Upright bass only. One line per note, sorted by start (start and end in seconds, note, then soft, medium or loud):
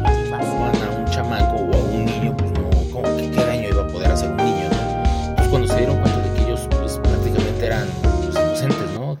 0.07 0.54 A#1 loud
0.56 1.03 A#1 medium
1.06 1.69 F2 medium
1.73 2.35 A#1 medium
2.39 2.70 C#2 medium
2.72 3.68 D#2 medium
3.72 4.03 D#2 medium
4.05 4.68 D#2 loud
4.71 5.02 A#1 medium
5.05 5.36 D#1 medium
5.38 5.85 F#1 loud
5.87 6.34 F#1 loud
6.38 7.00 C#2 medium
7.04 7.72 F#1 medium
7.71 8.02 C#2 medium
8.04 8.97 D#2 loud